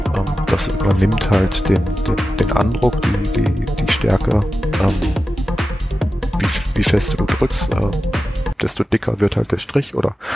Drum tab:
HH |x--x--o--x--x--x--o--x--x--x--o--x--x--x--o--x--|x--x--o--x--x--x--o--x--x--x--o--x--x--x--o--x--|x--x--o--x--x--x--o--x--x--x--o--x--x--x--o--x--|x--x--o--x--x--x--o--x--x--x--o--x--x--x--o--x--|
CP |------------x-----------------------x-----------|------------x-----------------------x-----------|------------x-----------------------x-----------|------------x-----------------------x-----------|
SD |---r-----r--------r-----r-----r--------r-----r--|---r--------r-----r-----r--------r-----r-----r--|------r-----r--------------r-----r--o---o---o---|---r-----r-----r--------r-----r-----r--------r--|
BD |o-----------o-----------o-----------o-----------|o-----------o-----------o-----------o-----------|o-----------o-----------o-----------o-----------|o-----------o-----------o-----------o-----------|

HH |x--x--o--x--x--x--o--x--x--x--o--x--x--x--o--x--|
CP |------------x-----------------------x-----------|
SD |---r-----r--------r-----r-----r--------r-----r--|
BD |o-----------o-----------o-----------o-----------|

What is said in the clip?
Ähm, das übernimmt halt den, den, den Andruck, die, die, die Stärke, ähm, wie, wie fest du drückst, äh, desto dicker wird halt der Strich oder